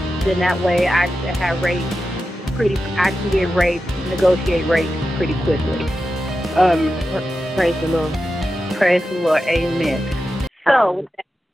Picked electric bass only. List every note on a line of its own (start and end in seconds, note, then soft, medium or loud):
0.00 0.19 D#2 loud
0.21 0.74 F2 loud
0.77 1.30 C2 medium
1.34 1.87 C2 medium
1.90 2.17 A#1 medium
2.48 2.74 C2 medium
2.76 3.02 G2 loud
3.03 3.30 C2 medium
3.33 3.59 F2 loud
3.89 4.42 C2 medium
4.46 4.98 D#2 medium
5.02 5.55 C2 loud
5.59 5.85 D#2 loud
5.88 6.40 C2 medium
6.45 6.97 D#2 medium
7.01 7.54 C3 medium
7.57 8.10 C2 medium
8.15 8.41 F2 medium
8.43 8.69 G2 medium
9.55 9.82 C3 medium
9.84 10.10 C2 medium
10.12 10.39 C2 medium
10.41 10.47 C2 medium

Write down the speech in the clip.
then that way I should have rates pretty. I can get rates and negotiate rates pretty quickly. Um, Praise the Lord. praise the Lord. Amen. So, Um,